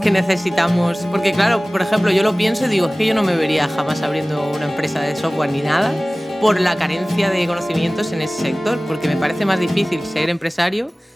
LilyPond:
\new Staff \with { instrumentName = "Steel-string acoustic guitar" } { \time 4/4 \key bes \mixolydian \tempo 4 = 187 <bes, f aes d' aes'>8 <aes d' aes'>8 <f aes d' aes'>8 <aes d' aes'>8 <bes, f aes d' aes'>8 <aes d' aes'>8 <f aes d' aes'>8 <aes d' aes'>8 | <bes, f aes d' aes'>8 <aes d' aes'>8 <f aes d' aes'>8 <aes d' aes'>8 <bes, f aes d' aes'>8 <aes d' aes'>8 <f aes d' aes'>8 <aes d' aes'>8 | <ees bes des' g'>8 <bes des' g'>8 <ees bes des' g'>8 <bes des' g'>8 <ees bes des' g'>8 <bes des' g'>8 <ees bes des' g'>8 <bes des' g'>8 | <ees bes des' g'>8 <bes des' g'>8 <ees bes des' g'>8 <bes des' g'>8 <ees bes des' g'>8 <bes des' g'>8 <ees bes des' g'>8 <bes des' g'>8 |
<ees bes des' g'>8 <bes des' g'>8 <ees bes des' g'>8 <bes des' g'>8 <ees bes des' g'>8 <bes des' g'>8 <ees bes des' g'>8 <bes des' g'>8 | <bes, f aes d' f'>8 <aes d' f'>8 <f aes d' f'>8 <aes d' f'>8 <bes, f aes d' f'>8 <aes d' f'>8 <f aes d' f'>8 <aes d' f'>8 | <f, c ees a ees' f'>8 <ees a ees' f'>8 <ees a ees' f'>8 <ees a ees' f'>8 <f, c ees a ees' f'>8 <ees a ees' f'>8 <ees a ees' f'>8 <ees a ees' f'>8 | <f, c ees a ees' f'>8 <ees a ees' f'>8 <ees a ees' f'>8 <ees a ees' f'>8 <f, c ees a ees' f'>8 <ees a ees' f'>8 <ees a ees' f'>8 <ees a ees' f'>8 | }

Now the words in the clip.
que necesitamos. Porque, claro, por ejemplo, yo lo pienso y digo, es que yo no me vería jamás abriendo una empresa de software ni nada por la carencia de conocimientos en ese sector, porque me parece más difícil ser empresario